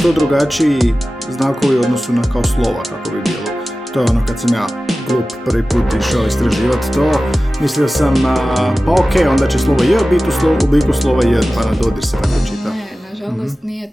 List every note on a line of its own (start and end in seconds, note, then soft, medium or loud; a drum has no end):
0.00 5.67 G#3 medium
0.00 12.20 C4 medium
0.00 5.67 F4 medium
0.00 impact medium
0.20 0.36 F4 medium
0.20 0.36 G#4 medium
0.20 0.36 C5 medium
0.20 closed hi-hat medium
0.40 closed hi-hat medium
0.60 closed hi-hat medium
0.81 kick loud
0.81 closed hi-hat medium
1.01 closed hi-hat medium
1.22 closed hi-hat medium
1.42 closed hi-hat medium
1.62 snare loud
1.62 closed hi-hat medium
1.83 1.99 F4 medium
1.83 1.99 G#4 medium
1.83 1.99 C5 medium
1.83 closed hi-hat medium
2.03 closed hi-hat medium
2.24 kick medium
2.24 closed hi-hat medium
2.44 kick loud
2.44 closed hi-hat medium
2.64 closed hi-hat medium
2.85 closed hi-hat medium
3.05 closed hi-hat medium
3.26 snare loud
3.26 closed hi-hat medium
3.46 3.62 F4 medium
3.46 3.62 G#4 medium
3.46 3.62 C5 medium
3.46 closed hi-hat medium
3.66 closed hi-hat medium
3.87 closed hi-hat medium
4.07 kick loud
4.07 closed hi-hat medium
4.28 closed hi-hat medium
4.48 closed hi-hat medium
4.68 closed hi-hat medium
4.89 snare loud
4.89 closed hi-hat medium
5.09 5.26 F4 medium
5.09 5.26 G#4 medium
5.09 5.26 C5 medium
5.09 closed hi-hat soft
5.30 closed hi-hat medium
5.50 kick medium
5.50 closed hi-hat soft
5.71 6.10 C2 medium
5.71 12.20 C3 medium
5.71 12.20 D#4 medium
5.71 12.20 G4 medium
5.71 kick loud
5.71 closed hi-hat medium
5.91 closed hi-hat medium
6.11 6.51 C2 medium
6.11 closed hi-hat medium
6.32 closed hi-hat medium
6.52 7.32 C2 loud
6.52 snare loud
6.52 closed hi-hat medium
6.73 closed hi-hat soft
6.93 closed hi-hat medium
7.13 closed hi-hat soft
7.34 kick loud
7.34 closed hi-hat medium
7.54 closed hi-hat medium
7.75 closed hi-hat medium
7.95 8.34 C2 loud
7.95 closed hi-hat soft
8.15 snare loud
8.15 closed hi-hat medium
8.36 8.55 A#1 medium
8.36 closed hi-hat soft
8.56 8.95 G2 medium
8.56 closed hi-hat medium
8.77 kick medium
8.77 closed hi-hat medium
8.97 9.36 C2 medium
8.97 kick loud
8.97 closed hi-hat medium
9.17 closed hi-hat medium
9.38 9.77 C2 medium
9.38 closed hi-hat medium
9.58 closed hi-hat medium
9.79 10.59 C2 medium
9.79 snare loud
9.79 closed hi-hat medium
9.99 closed hi-hat medium
10.19 closed hi-hat medium
10.40 closed hi-hat medium
10.60 kick loud
10.60 closed hi-hat medium
10.81 10.89 C2 loud
10.81 closed hi-hat medium
10.91 11.20 C2 loud
11.01 closed hi-hat medium
11.22 11.61 C2 loud
11.22 closed hi-hat medium
11.42 snare loud
11.42 closed hi-hat medium
11.62 11.91 C2 medium
11.62 closed hi-hat medium
11.73 kick medium
11.73 snare soft
11.83 closed hi-hat medium
12.03 kick medium
12.03 closed hi-hat medium
12.14 12.22 C2 loud
12.24 12.43 F1 medium
12.24 12.43 F3 medium
12.24 12.43 F4 medium
12.24 12.43 G#4 medium
12.24 12.43 C5 medium
12.24 kick loud
12.24 crash medium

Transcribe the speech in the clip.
to drugačiji znakovi u odnosu na kao slova, kako bi bilo. To je ono kad sam ja glup prvi put išao istraživati to, mislio sam, a, pa ok, onda će slovo J biti u, slo- u obliku slova J, pa na dodir se tako čita. Ne, nažalost nije